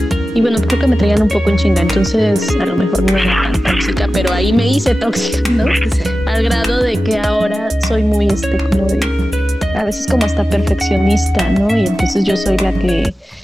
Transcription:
Already playing: ambient pad E3 G#3 C#4 B4, electric slide guitar G#4
0.10 sub bass D#2, ambient pad F#3, marimba C#4, electric slide guitar A#4, kick, open hi-hat, low conga, shaker
0.27 marimba D#4, shaker
0.37 marimba G#4, ambient pad A#4
0.57 sub bass D#2, marimba C#4, open hi-hat, low conga, shaker
0.70 marimba C#4, electric slide guitar A#4, finger snap, open hi-hat, shaker
0.87 ambient pad D#4, shaker
1.00 low conga
1.17 kick, open hi-hat, shaker
1.30 sub bass D#2, electric slide guitar C#5, open hi-hat, shaker
1.47 low conga, shaker
1.60 marimba C#4
1.76 marimba D#4, open hi-hat, shaker
1.89 sub bass A#1, marimba C#4, electric slide guitar A#4, finger snap, open hi-hat, low conga, shaker
2.06 marimba D#4, kick, shaker
2.19 sub bass G#2, marimba G#4
2.35 marimba C#4, open hi-hat, low conga, shaker
2.42 electric slide guitar A#4
2.48 ambient pad G#3, marimba C#4, electric slide guitar G#4, kick, open hi-hat, shaker
2.63 ambient pad F#4, shaker
2.67 ambient pad B3
2.78 low conga
2.95 sub bass G#1, open hi-hat, shaker
3.08 finger snap, open hi-hat, shaker
3.25 low conga, shaker
3.38 marimba C#4
3.54 marimba D#4, kick, open hi-hat, shaker
3.67 marimba C#4, kick, open hi-hat, low conga, shaker
3.83 marimba D#4, shaker
3.96 sub bass B1, marimba G#4, kick
4.14 marimba C#4, open hi-hat, low conga, shaker
4.27 marimba C#4, finger snap, open hi-hat, shaker
4.45 shaker
4.56 sub bass G#2, low conga
4.73 open hi-hat, shaker
4.86 sub bass C#2, marimba C#4, electric slide guitar B4, kick, open hi-hat, shaker
5.03 marimba D#4, shaker
5.16 marimba G#4, low conga, shaker
5.32 sub bass C#2, marimba C#4, open hi-hat, shaker
5.45 marimba C#4, finger snap, open hi-hat, shaker
5.62 low conga
5.76 shaker
5.92 kick, open hi-hat, shaker
6.05 sub bass C#2, electric slide guitar B4, open hi-hat, low conga, shaker
6.35 marimba C#4, shaker
6.51 marimba E4, open hi-hat, low conga, shaker
6.64 sub bass G#1, marimba C#4, finger snap, open hi-hat, shaker
6.81 kick, shaker
6.94 sub bass F#2, marimba G#4, low conga, shaker
7.11 marimba C#4, open hi-hat, shaker
7.24 electric slide guitar D#5, kick, open hi-hat, shaker
7.40 low conga, shaker
7.54 shaker
7.70 sub bass C#2, open hi-hat, shaker
7.83 finger snap, open hi-hat, low conga, shaker
8.13 marimba C#4, shaker
8.29 marimba E4, kick, open hi-hat, low conga, shaker
8.43 sub bass C#2, marimba C#4, electric slide guitar C#5, open hi-hat, shaker
8.59 marimba D#4, finger snap
8.72 marimba G#4, kick, low conga, shaker
8.89 marimba C#4, open hi-hat, shaker
9.02 marimba C#4, electric slide guitar A#4, finger snap, open hi-hat, shaker
9.19 low conga, shaker
9.32 sub bass C#2, electric slide guitar B4, shaker
9.49 open hi-hat, shaker
9.61 sub bass D#2, electric slide guitar D#5, kick, open hi-hat, low conga, shaker
9.79 shaker
9.91 marimba C#4, shaker
10.07 sub bass D#2, marimba D#4, open hi-hat, low conga, shaker
10.20 marimba C#4, electric slide guitar D#5, finger snap, open hi-hat, shaker
10.37 marimba D#4
10.50 marimba G#4, low conga, shaker
10.66 marimba C#4, kick, open hi-hat, shaker
10.79 sub bass D#2, marimba C#4, electric slide guitar F#5, open hi-hat, shaker
10.97 low conga
11.10 shaker
11.26 open hi-hat, shaker
11.39 sub bass A#1, electric slide guitar E5, finger snap, open hi-hat, low conga, shaker
11.56 kick, shaker
11.68 sub bass G#2, marimba C#4, electric slide guitar E5, shaker
11.85 marimba D#4, open hi-hat, low conga, shaker
11.99 marimba C#4, electric slide guitar F#5, kick, open hi-hat, shaker
12.15 marimba D#4, shaker
12.28 marimba G#4, electric slide guitar D#5, low conga, shaker
12.45 sub bass G#1, marimba C#4, open hi-hat, shaker
12.58 marimba C#4, finger snap, open hi-hat, shaker
12.75 low conga
12.89 electric slide guitar C#5, shaker
13.05 kick, open hi-hat, shaker

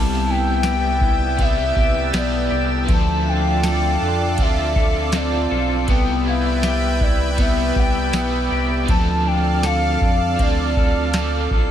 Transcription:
Already playing: analog synth bass C2, overdriven electric guitar C3 G3 B3 E4, clean electric guitar G3 C4, analog synth pad B3 E5 G5, soft synth lead A5
0.25 clean electric guitar E4, synth texture D5
0.30 soft synth lead G5
0.49 synth texture G5
0.63 clean electric guitar G4, snare, ride, tambourine
0.74 synth texture A5
1.01 clean electric guitar E4, kick
1.36 overdriven electric guitar C3 G3 B3, clean electric guitar B3, kick, ride
1.41 overdriven electric guitar E4, soft synth lead E5
1.76 analog synth bass C2, clean electric guitar G4, kick
2.13 analog synth bass B1, overdriven electric guitar G3 B3 E4, clean electric guitar B3, synth texture A4, soft synth lead D5, snare, ride, tambourine
2.36 synth texture D5
2.51 analog synth bass C2, clean electric guitar G4
2.60 synth texture E5
2.85 analog synth bass D2, overdriven electric guitar D3 F3, clean electric guitar F3, analog synth pad F4 A4, kick, ride
2.90 overdriven electric guitar C4 D4 A4, analog synth pad D5, soft synth lead A5
3.26 clean electric guitar D4, soft synth lead G5
3.63 clean electric guitar A4, snare, ride, tambourine
4.01 analog synth bass F2, clean electric guitar D4
4.36 analog synth bass D2, overdriven electric guitar F3 C4 D4, clean electric guitar C4, kick, ride
4.41 overdriven electric guitar A4, soft synth lead E5
4.76 clean electric guitar A4, synth texture A4, kick
5.00 synth texture C4
5.11 overdriven electric guitar F3 C4 D4, clean electric guitar C4, snare, ride, tambourine
5.16 overdriven electric guitar A4, soft synth lead D5
5.51 analog synth bass B1, clean electric guitar A4
5.87 analog synth bass C2, overdriven electric guitar C3 G3 B3 E4 G4, clean electric guitar B3, analog synth pad B4 E5 G5, synth texture D5, soft synth lead G5, kick, ride
6.24 clean electric guitar E4, overdriven electric guitar E4 G4
6.28 overdriven electric guitar B3, soft synth lead F5
6.46 soft synth lead E5
6.63 clean electric guitar G4, snare, ride, tambourine
7.00 clean electric guitar E4, soft synth lead D5, kick
7.36 overdriven electric guitar G3 B3 E4, clean electric guitar B3, synth texture D5, kick, ride
7.41 overdriven electric guitar G4, soft synth lead E5
7.76 analog synth bass C2, clean electric guitar G4, soft synth lead G5, kick
8.12 analog synth bass B1, overdriven electric guitar G3 B3 E4, clean electric guitar B3, snare, ride, tambourine
8.17 overdriven electric guitar G4
8.51 analog synth bass C2, clean electric guitar G4
8.85 analog synth bass D2, overdriven electric guitar D3 F3, clean electric guitar F3, analog synth pad A4 D5 F5, kick, ride
8.90 overdriven electric guitar C4 D4, soft synth lead A5
8.94 overdriven electric guitar A4
9.26 clean electric guitar D4, soft synth lead G5
9.63 clean electric guitar A4, soft synth lead F5, snare, ride, tambourine
10.01 analog synth bass F2, clean electric guitar D4, kick
10.36 analog synth bass D2, overdriven electric guitar F3 C4 D4, clean electric guitar C4, kick, ride
10.42 overdriven electric guitar A4, soft synth lead D5
10.76 clean electric guitar A4, kick
11.12 overdriven electric guitar F3 C4 D4, clean electric guitar C4, synth texture F5, snare, ride, tambourine
11.17 overdriven electric guitar A4
11.37 synth texture A5
11.51 analog synth bass B1, clean electric guitar A4, kick
11.62 synth texture C6

